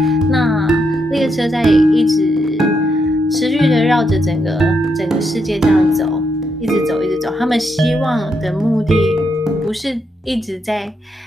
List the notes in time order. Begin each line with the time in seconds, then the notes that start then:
Already playing: D#3 D#4
0.21 kendang low
0.46 kendang slap
0.69 E4, kendang low
0.94 kendang slap
1.17 kendang high
1.64 D#4, kendang low
2.37 kendang slap
2.60 D#4 E4, kendang high
3.34 kendang slap
3.59 D#3 D#4
4.09 kendang low
4.35 kendang slap
4.60 E4, kendang low
4.84 kendang slap
5.11 kendang high
5.62 D#4, kendang high, kendang low
5.89 kendang slap
6.43 kendang slap
6.68 E4 A#4, kendang high
7.50 kendang slap
7.78 D#3 D#5
8.04 kendang slap
8.32 kendang low
8.60 kendang slap
8.88 E4 A#4, kendang low
9.18 kendang slap
9.46 kendang high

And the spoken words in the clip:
那列车在一直持续的绕着整个整个世界这样走，一直走，一直走。他们希望的目的不是一直在